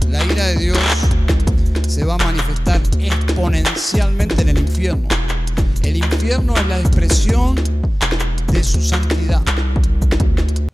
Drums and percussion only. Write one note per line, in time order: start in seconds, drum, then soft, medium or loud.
0.02 closed hi-hat medium
0.20 clap medium
0.20 shaker soft
0.30 snare medium
0.30 closed hi-hat soft
0.38 closed hi-hat medium
0.56 kick medium
0.75 clap medium
0.75 snare medium
0.75 closed hi-hat medium
0.77 clap medium
0.80 clap medium
0.82 clap medium
0.85 clap medium
0.87 clap medium
0.89 clap loud
0.91 clap loud
1.03 kick loud
1.03 shaker medium
1.11 closed hi-hat medium
1.29 kick medium
1.29 snare medium
1.29 shaker medium
1.40 closed hi-hat soft
1.47 kick loud
1.47 closed hi-hat medium
1.66 shaker soft
1.76 snare soft
1.76 closed hi-hat soft
1.84 closed hi-hat medium
2.02 kick medium
2.20 clap loud
2.20 closed hi-hat medium
2.38 clap medium
2.38 shaker medium
2.56 closed hi-hat medium
2.67 kick loud
2.67 shaker medium
2.74 snare medium
2.85 closed hi-hat soft
2.85 shaker medium
2.93 closed hi-hat medium
3.11 clap medium
3.11 shaker soft
3.21 closed hi-hat soft
3.29 snare medium
3.29 closed hi-hat medium
3.47 kick medium
3.58 closed hi-hat soft
3.66 clap loud
3.66 closed hi-hat medium
3.76 snare medium
3.94 kick loud
3.94 shaker medium
4.02 closed hi-hat medium
4.20 kick medium
4.20 shaker medium
4.31 snare medium
4.31 closed hi-hat soft
4.38 kick loud
4.38 closed hi-hat medium
4.57 snare medium
4.57 shaker soft
4.67 closed hi-hat soft
4.75 closed hi-hat medium
4.93 kick medium
5.11 clap loud
5.11 snare medium
5.11 closed hi-hat medium
5.29 clap medium
5.29 shaker medium
5.47 closed hi-hat medium
5.58 kick loud
5.58 snare medium
5.58 shaker medium
5.76 closed hi-hat soft
5.76 shaker medium
5.84 closed hi-hat medium
6.02 clap medium
6.02 shaker soft
6.12 snare medium
6.12 closed hi-hat soft
6.20 closed hi-hat medium
6.38 kick medium
6.56 clap loud
6.56 snare medium
6.56 closed hi-hat medium
6.85 kick loud
6.85 shaker medium
6.93 closed hi-hat medium
7.11 kick medium
7.11 snare medium
7.11 shaker medium
7.21 closed hi-hat soft
7.29 kick loud
7.29 closed hi-hat medium
7.47 shaker soft
7.58 snare medium
7.58 closed hi-hat soft
7.65 closed hi-hat medium
7.83 kick medium
8.02 clap loud
8.02 closed hi-hat medium
8.12 snare medium
8.20 clap medium
8.20 shaker medium
8.38 closed hi-hat medium
8.48 kick loud
8.48 shaker medium
8.56 snare medium
8.67 closed hi-hat soft
8.67 shaker medium
8.74 closed hi-hat medium
8.93 clap medium
8.93 shaker soft
9.03 closed hi-hat soft
9.11 snare medium
9.11 closed hi-hat medium
9.29 kick medium
9.47 clap loud
9.47 closed hi-hat medium
9.58 snare medium
9.76 kick loud
9.84 closed hi-hat medium
10.02 kick medium
10.02 shaker medium
10.12 snare medium
10.12 closed hi-hat soft
10.20 kick loud
10.20 closed hi-hat medium
10.38 snare medium
10.38 shaker soft
10.49 closed hi-hat soft
10.56 closed hi-hat medium